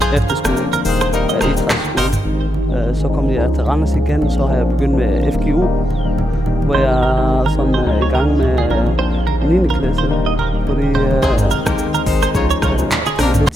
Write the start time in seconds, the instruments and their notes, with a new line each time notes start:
Already playing: sub bass A#1, ambient pad D4 A#4 C5 F5
0.01 horn section G#3 F4 G#4, clean electric guitar C5, shaker
0.16 mid tom, shaker
0.29 clean electric guitar A#4, high conga, shaker
0.44 sub bass F1, tine electric piano F3 A#3 C4 D4, horn section F3 D4 A#4, cross-stick, shaker
0.57 shaker
0.73 clean electric guitar A#4, high conga, shaker
0.85 sub bass D#1, tine electric piano D#3 G3 A#3 D#4, horn section C4 G#4 C5, ambient pad D#4 G4 A#4 G5, open hi-hat, shaker
1.01 clean electric guitar C5, cross-stick, shaker
1.13 tine electric piano D#3 G3 A#3 D#4, horn section G3 D#4 A#4, shaker
1.29 clean electric guitar D#5, shaker
1.41 sub bass D#1, horn section C4 G#4 C5, clean electric guitar A#4, cross-stick, high conga, shaker
1.56 tine electric piano D#3 G3 A#3 D#4, shaker
1.70 cross-stick, clap, low conga, shaker
1.84 high conga, shaker
1.97 sub bass G1, horn section G3 D#4 A#4, clean electric guitar C5, cross-stick, open hi-hat, low conga, shaker
2.13 mid tom, high conga, shaker
2.25 sub bass G#1, tine electric piano D#3 G#3 C4 D#4, ambient pad D#4 G#4 C5 G#5
2.54 high conga
2.69 tine electric piano D#3 G#3 C4 D#4
2.97 high conga
3.09 tine electric piano D#3 G#3 C4 D#4
3.37 sub bass C#2, tine electric piano F3 G#3 C#4 D#4, ambient pad C#5 F5
3.66 high conga
3.81 tine electric piano F3 G#3 C#4 D#4
3.94 low conga
4.09 high conga
4.21 sub bass A#1, tine electric piano F3 A#3 C4 D4, ambient pad D4 A#4 C5, low conga
4.38 high conga
4.49 tine electric piano F3 A#3 C4 D4
4.79 high conga
4.93 tine electric piano F3 A#3 C4 D4
5.21 high conga
5.34 sub bass D#1, tine electric piano D#3 G3 A#3 D#4, ambient pad D#4 G4 A#4 G5
5.61 tine electric piano D#3 G3 A#3 D#4
5.90 high conga
6.05 tine electric piano D#3 G3 A#3 D#4
6.18 low conga
6.33 high conga
6.46 tine electric piano D#3 G3 A#3 D#4, low conga
6.62 high conga
6.74 sub bass G#1, tine electric piano D#3 G#3 C4 D#4, ambient pad G#4 C5 G#5, clean electric guitar C5
7.03 clean electric guitar A#4, high conga
7.17 tine electric piano D#3 G#3 C4 D#4
7.46 clean electric guitar A#4, high conga
7.58 tine electric piano D#3 G#3 C4 D#4
7.74 clean electric guitar C5
7.86 sub bass C#2, tine electric piano F3 G#3 C#4 D#4, ambient pad C#5 F5
8.02 clean electric guitar C#5
8.15 clean electric guitar A#4, high conga
8.29 tine electric piano F3 G#3 C#4 D#4
8.43 low conga
8.58 clean electric guitar G#4, high conga
8.70 sub bass A#1, tine electric piano F3 A#3 C4 D4, ambient pad D4 A#4 C5, clean electric guitar A#4, low conga
8.86 high conga
8.98 tine electric piano F3 A#3 C4 D4, clean electric guitar C5
9.27 clean electric guitar A#4, high conga
9.41 tine electric piano F3 A#3 C4 D4
9.70 clean electric guitar A#4, high conga
9.82 sub bass D#1, tine electric piano D#3 G3 A#3 D#4, ambient pad D#4 G4 G5
9.98 clean electric guitar C5, high conga
10.10 tine electric piano D#3 G3 A#3 D#4
10.26 clean electric guitar D#5
10.39 clean electric guitar A#4, high conga
10.54 tine electric piano D#3 G3 A#3 D#4
10.67 low conga
10.82 high conga
10.94 tine electric piano D#3 G3 A#3 D#4, clean electric guitar C5, low conga
11.11 high conga
11.22 sub bass G#1, tine electric piano D#3 G#3 C4 D#4, horn section D#3 C4 G#4, ambient pad G#4 C5 D#5 C6, clean electric guitar C5, kick, shaker
11.38 mid tom, shaker
11.51 clean electric guitar A#4, high conga, shaker
11.66 sub bass C2, tine electric piano D#3 G#3 C4 D#4, horn section A#3 G4 A#4, kick, cross-stick, shaker
11.78 shaker
11.94 clean electric guitar A#4, high conga, shaker
12.06 sub bass G#1, tine electric piano D#3 G#3 C4 D#4, horn section G#3 D#4 C5, kick, open hi-hat, shaker
12.22 clean electric guitar C5, cross-stick, shaker
12.34 sub bass C#2, tine electric piano F3 G#3 C#4 D#4, horn section G#3 F4 C#5, ambient pad F5 C#6, kick, shaker
12.50 clean electric guitar C#5, shaker
12.62 sub bass C2, horn section G#3 F4 C#5, clean electric guitar A#4, kick, cross-stick, high conga, shaker
12.78 tine electric piano F3 G#3 C#4 D#4, shaker
12.91 clap, low conga, shaker
13.06 clean electric guitar G#4, high conga, shaker
13.19 sub bass A#1, tine electric piano F3 A#3 C4 D4, horn section F3 D4 A#4, ambient pad A#4 D5 C6, clean electric guitar A#4, cross-stick, open hi-hat, low conga, shaker
13.34 mid tom, high conga, shaker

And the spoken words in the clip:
efter skole, i idrætsskole. Øh, så kom jeg til Randers igen, så har jeg begyndt med FGU, hvor jeg er sådan øh, i gang med øh, 9. klasse, fordi øh, øh, det er lidt